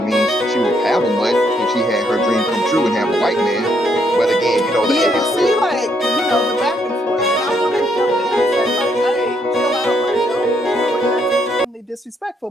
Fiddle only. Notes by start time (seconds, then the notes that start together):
0.11 C#5
0.28 D#5
0.40 B4
0.64 G#4
0.71 A#4
0.89 B4
1.02 A#4
1.25 G#4
1.32 B4
1.49 A#4
1.61 B4
1.80 C#5
1.93 C#5
2.10 B4
2.22 C#5
2.38 D#5
2.50 A#4
2.66 C#5
2.78 A#4
3.03 F#4
3.11 G#4
3.21 B4
3.28 A#4
3.39 G#4
3.62 F#4
3.67 A#4
3.85 G#4
3.96 A#4
4.14 B4
4.24 B4
4.41 A#4
4.56 B4
4.72 C#5
4.84 D#5
5.02 E5
5.14 D#5
5.38 B4
5.45 C#5
6.00 D#5
6.18 F#5
6.30 D#5
6.56 B4
6.63 C#5
7.21 C#5
7.37 D#5
7.49 A#4
7.73 G#4
7.80 A#4
7.98 B4
8.10 A#4
8.32 G#4
8.38 B4
8.52 C#5
8.66 D#5
8.81 C#5
8.93 B4
9.54 C#5
9.72 D#5
9.84 B4
10.08 G#4
10.13 A#4
10.29 B4
10.43 A#4
10.65 G#4
10.71 B4
10.88 A#4
11.00 B4
11.18 C#5
11.30 C#5
11.47 B4
11.59 C#5